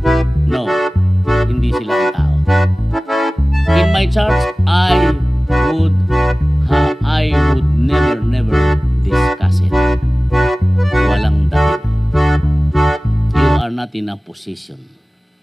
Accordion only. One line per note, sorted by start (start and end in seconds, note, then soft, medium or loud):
0.04 0.21 E4 medium
0.04 0.21 G4 medium
0.04 0.21 B4 medium
0.50 0.56 D4 medium
0.50 0.56 F#4 medium
0.50 0.56 A4 medium
0.66 0.87 D4 medium
0.66 0.87 F#4 medium
0.66 0.87 A4 medium
1.26 1.42 D4 medium
1.26 1.43 F#4 medium
1.26 1.43 A4 medium
1.72 1.77 D4 medium
1.72 1.78 F#4 medium
1.72 1.77 B4 medium
1.88 2.09 D4 medium
1.88 2.09 F#4 medium
1.88 2.09 B4 medium
2.48 2.63 D4 medium
2.48 2.64 F#4 medium
2.48 2.64 B4 medium
2.93 2.98 C#4 medium
2.93 2.98 E4 medium
2.93 2.98 A4 medium
3.08 3.29 C#4 medium
3.08 3.29 E4 medium
3.08 3.29 A4 medium
3.53 3.67 A5 medium
3.67 3.84 C#4 medium
3.67 3.84 E4 medium
3.67 3.84 A4 medium
3.67 3.96 E5 medium
4.28 4.49 D4 medium
4.28 4.50 F#4 medium
4.28 4.50 B4 medium
4.89 5.10 D4 medium
4.89 5.10 F#4 medium
4.89 5.10 A4 medium
5.49 5.71 D4 medium
5.49 5.71 F#4 medium
5.49 5.71 B4 medium
6.10 6.31 D4 medium
6.10 6.31 F#4 medium
6.10 6.31 B4 medium
6.71 6.92 D4 medium
6.71 6.92 F#4 medium
6.71 6.92 A4 medium
7.31 7.52 D4 medium
7.31 7.52 F#4 medium
7.31 7.53 A4 medium
7.91 8.12 D4 medium
7.91 8.13 F#4 medium
7.91 8.13 A4 medium
8.51 8.73 D4 medium
8.51 8.73 F#4 medium
8.51 8.73 A4 medium
9.11 9.33 D4 medium
9.11 9.33 F#4 medium
9.11 9.33 B4 medium
9.71 9.93 D4 medium
9.71 9.93 F#4 medium
9.71 9.93 B4 medium
10.32 10.54 D4 medium
10.32 10.54 F#4 medium
10.32 10.54 B4 loud
10.78 10.83 B4 medium
10.83 10.92 D5 medium
10.92 11.14 D4 medium
10.92 11.14 F#4 medium
10.92 11.14 B4 medium
10.92 11.07 F#5 medium
11.09 11.23 A5 medium
11.53 11.75 D4 medium
11.53 11.75 F#4 medium
11.53 11.75 A4 medium
12.14 12.35 D4 medium
12.14 12.36 F#4 medium
12.14 12.36 A4 medium
12.74 12.95 D4 medium
12.74 12.96 F#4 medium
12.74 12.96 A4 medium
13.34 13.56 D4 medium
13.34 13.56 F#4 medium
13.34 13.56 A4 medium